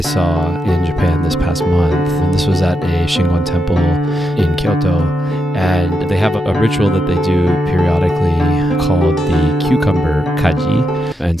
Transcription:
\new Staff \with { instrumentName = "Steel-string acoustic guitar" } { \time 12/8 \key d \phrygian \tempo 4. = 65 << { fis'8 a'8 fis'4 c'8 a'8 fis'8 a'8 fis'4 c'8 a'8 | fis'8 a'8 fis'4 c'8 a'8 fis'8 a'8 fis'4 c'8 a'8 | fis'8 a'8 fis'4 c'8 g'16 a'16 fis'8 a'8 fis'4 c'8 a'8 | } \\ { d4. d4. d4. d4. | d4. d4. d4. d4. | d4. d4. d4. d4. | } >> }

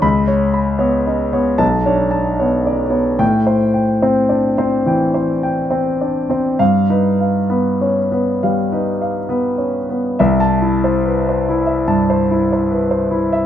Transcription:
<<
  \new Staff \with { instrumentName = "Grand piano" } { \time 4/4 \key c \major \tempo 4 = 72 << { b''8 r4. a''8 r4. | g''8 r2. r8 | f''8 r2. r8 | r16 a''8 r2. r16 | } \\ { \tuplet 3/2 { r8 des''8 b''8 des''8 ees''8 des''8 r8 cis''8 a''8 cis''8 d''8 cis''8 } | \tuplet 3/2 { r8 c''8 g''8 c''8 d''8 c''8 g''8 c''8 g''8 c''8 d''8 c''8 } | \tuplet 3/2 { r8 b'8 f''8 b'8 des''8 b'8 f''8 b'8 f''8 b'8 des''8 b'8 } | e''8 e'16 c''16 b'16 c''16 e'16 e''16 a''16 c''16 e'16 c''16 b'16 c''16 e'16 e''16 | } >> }
  \new Staff \with { instrumentName = "Grand piano" } { \time 4/4 \key c \major des,4 \tuplet 3/2 { b8 des'8 b8 b,,8 d'4 b8 cis'8 b8 } | a,4 \tuplet 3/2 { c'8 d'8 c'8 } e8 r8 \tuplet 3/2 { c'8 d'8 c'8 } | \tuplet 3/2 { g,8 dis'4 b8 des'8 b8 g8 dis'4 b8 des'8 b8 } | c,2 g,8 r4. | }
>>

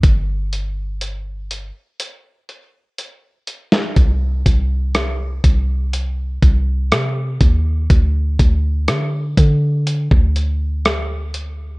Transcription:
<<
  \new Staff \with { instrumentName = "808-style bass" } { \clef bass \time 4/4 \key c \minor \tempo 4 = 61 g,,4.~ g,,16 r2 r16 | c,8 c,4 c,4 c,8 c8 ees,8 | d,8 d,8 d8 d8. d,4.~ d,16 | }
  \new DrumStaff \with { instrumentName = "Drums" } \drummode { \time 4/4 <hh bd>8 hh8 hh8 hh8 hh8 hh8 hh8 hh16 sn16 | <hh bd>8 <hh bd>8 <hh ss>8 <hh bd>8 hh8 <hh bd>8 <hh ss>8 <hh bd>8 | <hh bd>8 <hh bd>8 <hh ss>8 <hh bd>8 hh16 bd16 hh8 <hh ss>8 hh8 | }
>>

